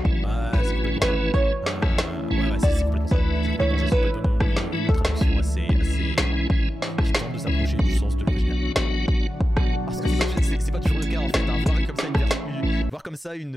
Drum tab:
HH |----------------|----------------|----------------|----------------|
SD |------o---oro---|-----------ro--o|------o---oro---|------o----r---o|
BD |o--o----o--o----|o--o----o-oo--o-|o--o----o--o----|o--o----o-oo----|

HH |x---x---x---x---|
SD |------o---oro---|
BD |o--o----o--o----|